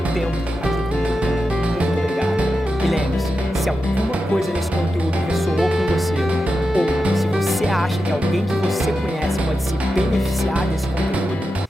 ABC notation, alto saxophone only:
X:1
M:4/4
L:1/8
Q:1/4=103
K:Cmix
V:1 name="Alto saxophone"
z2 G A2 G A2- | A G z6 | z2 G A2 G A2- | A G z3 G =B z |
z8 |]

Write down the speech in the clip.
tempo aqui comigo. Muito obrigado. E lembre-se, se alguma coisa nesse conteúdo ressoou com você, ou se você acha que alguém que você conhece pode se beneficiar desse conteúdo,